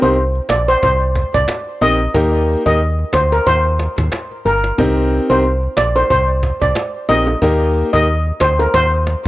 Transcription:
0.02 C2 C4 D#4 G4 A#4 C5
0.17 cajon slap
0.35 cajon slap
0.49 A#1 D5, cajon slap
0.68 C5
0.83 C2 C5, cajon bass
1.15 cajon bass, cajon slap
1.34 C2 D5, cajon bass
1.48 cajon slap
1.81 A#1 C4 D#4 G4 A#4 D#5, cajon slap
2.14 D#2 A#3 D#4 G4 A#4, cajon bass
2.33 cajon slap
2.48 cajon slap
2.66 D#2 A#3 D#4 G4 A#4 D#5, cajon bass
2.80 cajon slap
2.99 cajon slap
3.13 D2 C5, cajon bass, cajon slap
3.32 A#4
3.47 D#2 C5, cajon bass
3.65 cajon slap
3.79 cajon slap
3.98 D#2, cajon bass, cajon slap
4.12 cajon slap
4.31 cajon slap
4.45 G1 A#4, cajon slap
4.64 cajon slap
4.78 C2 C4 D#4 G4 A#4, cajon bass
4.97 cajon slap
5.12 cajon slap
5.30 C2 C4 D#4 G4 A#4 C5
5.44 cajon slap
5.63 cajon slap
5.77 A#1 D5, cajon slap
5.96 C5, high bongo
6.10 C2 C5, cajon bass
6.43 cajon bass, cajon slap
6.62 C2 D5, cajon bass
6.75 cajon slap
7.09 A#1 C4 D#4 G4 A#4 D#5, low bongo
7.27 high bongo
7.42 D#2 A#3 D#4 G4 A#4, cajon bass
7.61 cajon slap
7.75 cajon slap
7.93 D#2 A#3 D#4 G4 A#4 D#5, cajon bass
8.27 cajon slap
8.40 D2 C5, cajon bass, cajon slap
8.59 A#4, high bongo
8.74 D#2 C5, cajon bass
9.07 cajon slap

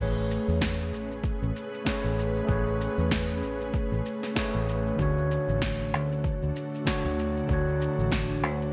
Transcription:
Already playing: A3 G#4
0.00 A1 A3 C#4 G#4 B4 C#5, shaker
0.18 shaker
0.31 shaker
0.48 E2, shaker
0.61 kick, snare, shaker
0.81 shaker
0.93 A1, shaker
1.12 shaker
1.24 kick, shaker
1.42 A1, shaker
1.56 shaker
1.74 shaker
1.85 A3 G#4 B4 C#5, kick, snare, shaker
2.04 A1, shaker
2.19 shaker
2.37 shaker
2.45 A1 A3 G#4, kick
2.49 B4 C#5, shaker
2.68 shaker
2.81 shaker
2.98 E2, shaker
3.11 kick, snare, shaker
3.30 shaker
3.43 A1, shaker
3.61 shaker
3.74 kick, shaker
3.92 A1, shaker
4.06 shaker
4.23 snare, shaker
4.35 A3 G#4 B4 C#5, kick, snare, shaker
4.55 A1, shaker
4.69 shaker
4.87 shaker
4.96 D2 D3 D4 F#4, kick
5.00 F#4 C#5, shaker
5.18 shaker
5.31 shaker
5.48 A1, shaker
5.62 kick, snare, shaker
5.81 shaker
5.94 D2, shaker
6.12 shaker
6.24 kick, shaker
6.42 D2, shaker
6.56 shaker
6.75 shaker
6.85 D3 D4 F#4 C#5, kick, snare, shaker
7.05 D2, shaker
7.19 shaker
7.37 shaker
7.47 D2 D3 D4, kick, shaker
7.51 F#4 C#5
7.68 shaker
7.82 shaker
7.98 A1, shaker
8.11 kick, snare, shaker
8.31 shaker
8.43 D2, shaker
8.62 shaker

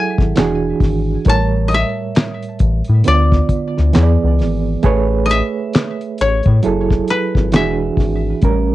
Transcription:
Already playing: F#3 E4 G#4 A4 E5 F#5 G#5
0.18 G#1, kick, snare
0.36 E1 E3 D4 F#4 G#4, snare, clap, closed hi-hat
0.80 G#1, kick, snare, open hi-hat
1.25 A1 A2 G3 A#4 C#5, kick, closed hi-hat
1.29 A5
1.68 D#5, closed hi-hat
1.74 E5
2.15 snare, clap, closed hi-hat
2.43 closed hi-hat
2.59 A1, kick, closed hi-hat
2.85 closed hi-hat
2.89 A2
3.04 D2 D3 B3 F4 C#5 D5, closed hi-hat
3.14 D5
3.32 kick, snare
3.49 kick, closed hi-hat
3.78 D2, snare
3.93 E2 E3 B3 G#4 C#5, snare, clap, closed hi-hat
4.03 D5
4.24 C#2
4.39 G#1, snare, open hi-hat
4.83 A1 A3 G#4 B4 C#5, kick, closed hi-hat
5.26 D#5, closed hi-hat
5.31 E5
5.73 snare, clap, closed hi-hat
6.01 closed hi-hat
6.18 A1 C#5, closed hi-hat
6.43 A2, kick, closed hi-hat
6.63 F#1 F#3 E4 G#4 A4, closed hi-hat
6.90 kick, snare
7.08 B4, closed hi-hat
7.35 G#1, kick, snare
7.52 E1 E3 D4 F#4 G#4 E5, snare, clap, closed hi-hat
7.97 G#1, kick, snare, open hi-hat
8.41 A1 A2 G3 C#4 A#4, kick, closed hi-hat

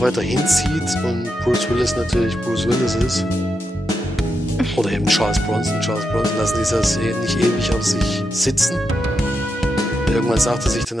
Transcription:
Already playing: F#3 C#4 E4 A4
0.07 closed hi-hat
0.21 F#1 F#3 C#4 E4 A4
0.36 F#5, snare, closed hi-hat
0.51 F#1
0.66 F#2, kick, closed hi-hat
0.80 F#3 C#4 E4 A4, closed hi-hat
0.95 F#2 E5, closed hi-hat
1.25 D#5, closed hi-hat
1.39 F#1
1.54 snare, closed hi-hat
1.69 F#1
1.83 F#1, open hi-hat
1.98 E1
2.12 F#1 F#3 C#4 E4 A4 C#5, kick, closed hi-hat
2.42 closed hi-hat
2.56 F#1 F#3 C#4 E4 A4
2.71 E5, snare, closed hi-hat
2.86 F#1
3.01 F#2, kick, closed hi-hat
3.15 F#3 C#4 E4 A4
3.30 F#2 F#3 C#4 E4 A4, closed hi-hat
3.60 closed hi-hat
3.74 F#1
3.89 snare, closed hi-hat
4.04 F#1
4.18 G#1 E3 B3 D#4 G#4, kick, open hi-hat
4.33 F#1
4.48 G#1, closed hi-hat
4.63 closed hi-hat
4.77 closed hi-hat
4.92 G#1 E3 B3 D#4 G#4
5.07 F#5, snare, closed hi-hat
5.21 G#1
5.36 G#2, kick, closed hi-hat
5.50 E3 B3 D#4 G#4
5.66 G#2 E5, closed hi-hat
5.95 D#5, closed hi-hat
6.10 G#1
6.24 snare, closed hi-hat
6.39 G#1
6.54 E1, open hi-hat
6.69 F#1
6.83 G#1 F#3 C#4 D#4 G#4 C#5, kick, closed hi-hat
7.13 closed hi-hat
7.27 G#1 F#3 C#4 D#4 G#4
7.42 D#5, snare, closed hi-hat
7.57 G#1
7.72 G#2, kick, closed hi-hat
7.86 F#3 C#4 D#4 G#4, closed hi-hat
8.01 G#2 F#3 C#4 D#4 G#4, kick, closed hi-hat
8.31 closed hi-hat
8.45 G#1
8.60 C#5, high tom
8.75 G#1
8.89 A1 B4, mid tom
9.04 B1, floor tom
9.18 C#2 G#3 C#4 E4 B4, kick, crash
9.34 closed hi-hat
9.48 closed hi-hat
9.63 C#2 G#3 C#4 E4 B4, kick, closed hi-hat
9.78 snare, tambourine
9.92 C#2, closed hi-hat
10.07 C#3 G#3 C#4 E4 B4, kick, closed hi-hat
10.22 closed hi-hat
10.37 C#3 D#5, kick, closed hi-hat
10.51 closed hi-hat
10.65 G#3 C#4 E4 B4 C#5, kick, closed hi-hat
10.81 C#2, closed hi-hat

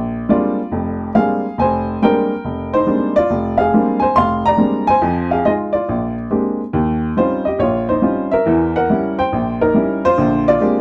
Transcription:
Already playing: A#1
0.29 G3 G#3 A#3 C4 D4 F4 D5
0.72 F1 F2
1.15 G3 G#3 A#3 C4 D4 G#4 F5
1.58 F1 C5 G#5
2.02 G3 G#3 A#3 C4 D4 A#4 G5
2.45 F1
2.74 D#4 C5
2.87 G3 G#3 A#3 C4 D4
3.16 F4 D5
3.30 F1
3.58 G#4 F5
3.73 G3 G#3 A#3 C4 D4
4.00 C5 G#5
4.16 F1 F5 C6
4.46 D5 A#5
4.57 G3 G#3 A#3 C4 D4
4.87 C5 G#5
5.02 F2 F3
5.31 G#4 F5
5.45 G#3 D#4 F4 G#4 D#5
5.73 F4 D5
5.89 A#1
6.31 G#3 A#3 C4 D4 G4
6.73 D#2
7.17 G3 C4 C#4 D#4 F4 C5
7.45 G4 D#5
7.59 A#1 F4 C#5
7.89 D#4 C5
8.02 G3 C4 C#4 D#4 F4
8.31 A#4 E5
8.46 E2 E3
8.76 A#4 F#5
8.90 G3 C#4 E4
9.18 C5 G5
9.32 A#1
9.61 D#4 A#4
9.74 G3 C#4 E4
10.05 F4 C5
10.18 A#1 D3
10.48 F4 D5
10.61 G#3 A#3 C4 D4 G4

